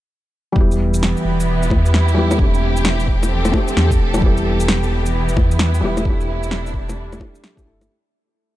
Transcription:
0.52 detuned saw bass E1, felt piano G3 B3, kick
0.57 string section E3, felt piano E4 G4
0.71 shaker
0.94 string section B3, shaker
0.98 string section E4 G4
1.03 snare
1.17 shaker
1.25 detuned saw bass E1
1.40 shaker
1.63 shaker
1.70 detuned saw bass E2, kick, low bongo
1.86 shaker
1.94 snare
2.08 shaker
2.14 felt piano G3 B3 E4 G4
2.31 low bongo, shaker
2.36 detuned saw bass E1, felt piano A3 C4, kick
2.40 string section F3, felt piano D4 G4
2.54 shaker
2.77 shaker
2.85 snare
3.00 string section C4, shaker
3.07 detuned saw bass E1, kick
3.23 string section A4, low bongo, shaker
3.45 low bongo, shaker
3.49 felt piano A3 C4
3.53 felt piano D4 G4, kick, low bongo
3.68 shaker
3.77 detuned saw bass E2, snare
3.91 kick, shaker
4.00 detuned saw bass E1
4.14 felt piano G3, low bongo, shaker
4.20 string section E3, felt piano B3 E4, kick
4.26 felt piano G4
4.37 shaker
4.60 shaker
4.64 string section B3
4.68 snare
4.83 shaker
4.91 detuned saw bass E1
5.06 string section E4, shaker
5.29 shaker
5.36 detuned saw bass E2, kick, low bongo
5.51 shaker
5.59 snare
5.74 shaker
5.81 detuned saw bass E1, felt piano G3 B3 E4
5.85 felt piano G4
5.97 low bongo, shaker
6.01 felt piano A3 D4, kick
6.07 string section C3, felt piano E4 G4
6.21 string section D4, shaker
6.43 shaker
6.51 snare
6.66 shaker
6.72 detuned saw bass E1, string section G3, kick
6.89 low bongo, shaker
7.13 low bongo, shaker
7.18 felt piano A3 D4 E4 G4, kick, low bongo
7.35 shaker
7.44 snare
7.55 felt piano A3 D4 E4, kick, shaker
7.59 felt piano G4
7.63 detuned saw bass G1, felt piano A3 D4 E4 A4
7.81 low bongo, shaker

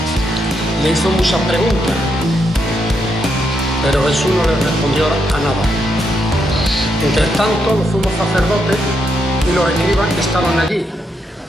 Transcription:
Already playing: picked electric bass D#2, distorted electric guitar D#3 A#3 D#4
0.15 picked electric bass A1, distorted electric guitar A2 E3 A3, kick, crash
0.51 snare, crash
0.84 picked electric bass D2, distorted electric guitar D3 A3 D4, crash
1.19 picked electric bass A1, distorted electric guitar A2 E3 A3, kick, crash
1.54 crash
1.70 kick
1.87 picked electric bass C2, distorted electric guitar C3 G3 C4, snare, crash
2.21 picked electric bass A1, distorted electric guitar A2 E3, crash
2.55 picked electric bass A1, distorted electric guitar A2 E3 A3, kick, crash
2.90 kick, crash
3.24 picked electric bass C2, distorted electric guitar C3 G3 C4, snare, crash
3.59 crash
3.92 picked electric bass D2, distorted electric guitar D3 A3 D4, kick, crash
4.27 picked electric bass A1, distorted electric guitar A2 E3 A3, crash
4.44 kick
4.61 snare, crash
4.94 picked electric bass G1, distorted electric guitar G2 D3 G3, crash
5.30 kick, crash
5.63 picked electric bass A1, distorted electric guitar A2 E3 A3, kick, crash
5.98 snare
6.32 picked electric bass G1, distorted electric guitar G2 D3 G3, mid tom
6.50 floor tom
6.66 picked electric bass A1, distorted electric guitar A2 E3 A3, kick, crash
7.00 crash
7.18 kick
7.34 picked electric bass C2, distorted electric guitar C3 G3 C4, snare, crash
7.69 picked electric bass A1, distorted electric guitar A2 E3, crash
8.03 picked electric bass A1, distorted electric guitar A2 E3 A3, kick, crash
8.38 kick, crash
8.72 picked electric bass C2, distorted electric guitar C3 G3 C4, snare, crash
9.07 crash
9.41 picked electric bass D2, distorted electric guitar D3 A3 D4, kick, crash
9.76 picked electric bass A1, distorted electric guitar A2 E3 A3, crash
9.93 kick
10.11 snare, crash
10.45 picked electric bass D#2, distorted electric guitar D#3 A#3 D#4, crash

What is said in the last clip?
Le hizo muchas preguntas, pero Jesús no le respondió a nada. Entre tanto, los sumos sacerdotes y los escribas estaban allí